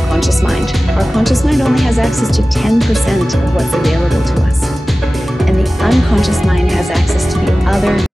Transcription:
Already playing: clean electric guitar E4 F#4 B4 E5, violin section B4 F#5 E6
0.10 picked electric bass F#1, electric grand piano E3 B3 C#4 F#4, closed hi-hat, tambourine
0.23 picked electric bass F#2, kick, closed hi-hat, tambourine
0.37 closed hi-hat, tambourine
0.48 picked electric bass F#1, electric grand piano E3 B3 C#4 F#4, open hi-hat, tambourine
0.62 closed hi-hat, tambourine
0.74 picked electric bass F#2, muted clean electric guitar stroke, kick, clap, closed hi-hat, tambourine
0.88 electric grand piano E3 B3 C#4 F#4, clean electric guitar E4 F#4 B4 E5, tambourine
1.00 picked electric bass F#1, open hi-hat, tambourine
1.14 picked electric bass F#1, closed hi-hat, tambourine, high woodblock
1.25 picked electric bass B1, electric grand piano D3 B3 A4 C#5, clean electric guitar D4 A4 B4 C#5, violin section A5, kick, closed hi-hat, crash, tambourine
1.40 closed hi-hat, tambourine
1.51 picked electric bass B2, muted clean electric guitar stroke, open hi-hat, tambourine
1.65 picked electric bass B2, electric grand piano D3 B3 A4, clean electric guitar D4 A4 B4 D5, closed hi-hat, tambourine, high woodblock
1.78 picked electric bass B1, kick, clap, closed hi-hat, tambourine
1.91 muted clean electric guitar stroke, tambourine
2.03 picked electric bass B2, clean electric guitar D4 A4 B4 C#5, open hi-hat, tambourine
2.17 picked electric bass B2, electric grand piano D3 B3 C#4 A4, closed hi-hat, tambourine
2.29 picked electric bass B1, kick, closed hi-hat, tambourine
2.43 closed hi-hat, tambourine
2.54 picked electric bass B2, electric grand piano D3 B3 C#4 A4, open hi-hat, tambourine
2.69 muted picked electric bass stroke, closed hi-hat, tambourine
2.81 picked electric bass B1, muted clean electric guitar stroke, kick, clap, closed hi-hat, tambourine
2.94 electric grand piano D3 B3 A4 C#5, clean electric guitar D4 A4 B4 C#5, tambourine
3.07 picked electric bass B2, open hi-hat, tambourine
3.21 picked electric bass B2, closed hi-hat, tambourine, high woodblock
3.32 picked electric bass B1, electric grand piano D3 B3 A4 C#5, clean electric guitar D4 A4 B4 C#5, kick, closed hi-hat, tambourine
3.47 closed hi-hat, tambourine
3.59 picked electric bass B2, muted clean electric guitar stroke, open hi-hat, tambourine
3.72 picked electric bass B2, electric grand piano D3 B3 A4 C#5, clean electric guitar D4 A4 B4 C#5, closed hi-hat, tambourine, high woodblock
3.85 picked electric bass B1, kick, clap, closed hi-hat, tambourine
3.99 muted clean electric guitar stroke, tambourine
4.11 picked electric bass B2, clean electric guitar D4 A4 B4 C#5, kick, open hi-hat, tambourine
4.24 picked electric bass B2, electric grand piano D3 B3 C#4 A4, closed hi-hat, tambourine
4.36 picked electric bass B1, kick, closed hi-hat, tambourine
4.51 closed hi-hat, tambourine
4.62 picked electric bass B2, electric grand piano D3 B3 C#4 A4, open hi-hat, tambourine
4.76 muted picked electric bass stroke, closed hi-hat, tambourine
4.88 picked electric bass B1, muted clean electric guitar stroke, kick, clap, closed hi-hat, tambourine
5.02 electric grand piano D3 B3 A4 C#5, clean electric guitar D4 A4 B4 C#5, tambourine
5.14 picked electric bass B2, open hi-hat, tambourine
5.28 picked electric bass B2, closed hi-hat, tambourine, high woodblock
5.39 picked electric bass E2, electric grand piano E3 G#3 D4 F#4, clean electric guitar E4 F#4 G#4 D5, violin section G#4 F#5, kick, closed hi-hat, tambourine
5.54 closed hi-hat, tambourine
5.66 picked electric bass E1, muted clean electric guitar stroke, open hi-hat, tambourine
5.79 picked electric bass E1, electric grand piano E3 G#3 D4 F#4, clean electric guitar E4 F#4 G#4 D5, closed hi-hat, tambourine, high woodblock
5.92 picked electric bass E2, kick, clap, closed hi-hat, tambourine
6.05 muted clean electric guitar stroke, tambourine
6.17 picked electric bass E1, clean electric guitar E4 F#4 G#4 C#5, open hi-hat, tambourine
6.31 picked electric bass E1, electric grand piano E3 G#3 D4 F#4, closed hi-hat, tambourine
6.43 picked electric bass E2, kick, closed hi-hat, tambourine
6.58 closed hi-hat, tambourine
6.68 picked electric bass E1, electric grand piano E3 G#3 D4 F#4, open hi-hat, tambourine
6.83 muted picked electric bass stroke, closed hi-hat, tambourine
6.95 picked electric bass E2, muted clean electric guitar stroke, kick, clap, closed hi-hat, tambourine
7.08 electric grand piano E3 G#3 D4 F#4, clean electric guitar E4 F#4 G#4 D5, tambourine
7.21 picked electric bass E1, open hi-hat, tambourine
7.35 picked electric bass E1, closed hi-hat, tambourine, high woodblock
7.46 picked electric bass F#2, electric grand piano E3 B3 C#4 F#4, clean electric guitar E4 F#4 B4 C#5, violin section B4 E6, kick, closed hi-hat, tambourine
7.61 closed hi-hat, tambourine
7.72 picked electric bass F#1, muted clean electric guitar stroke, open hi-hat, tambourine
7.86 picked electric bass F#1, electric grand piano E3 B3 C#4 F#4, clean electric guitar E4 F#4 B4 C#5, closed hi-hat, tambourine, high woodblock
7.99 picked electric bass F#2, kick, clap, closed hi-hat, tambourine

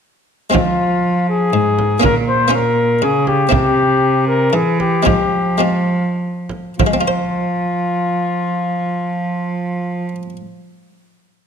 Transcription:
0.50 harpsichord F3 G#3 C4 F4
0.54 cello F3, cornet F4, frame drum
1.29 cornet G#4
1.53 harpsichord G#2, cello G#2
1.79 frame drum
2.00 harpsichord A#2 A#3 C#4 F4, cello A#2
2.04 cornet A#4, frame drum
2.28 cornet C5
2.48 harpsichord A#3 C#4 F4
2.54 cornet A#4
3.02 harpsichord C#3, cello C#3, cornet G#4
3.27 cornet G4, frame drum
3.49 harpsichord C3 C4 E4, cello C3, cornet G4, frame drum
4.27 cornet A#4
4.53 harpsichord E3, cello E3, cornet G#4
4.80 cornet G4, frame drum
5.03 harpsichord F3 G#3 C4 F4, cornet G4, frame drum
5.07 cello F3
5.58 harpsichord G#3 C4 F4
5.62 cornet F4
6.49 frame drum
6.78 cello F3, harpsichord F3, cornet F4, frame drum
6.87 harpsichord G#3
6.94 harpsichord C4
7.01 harpsichord F4
7.08 harpsichord C5

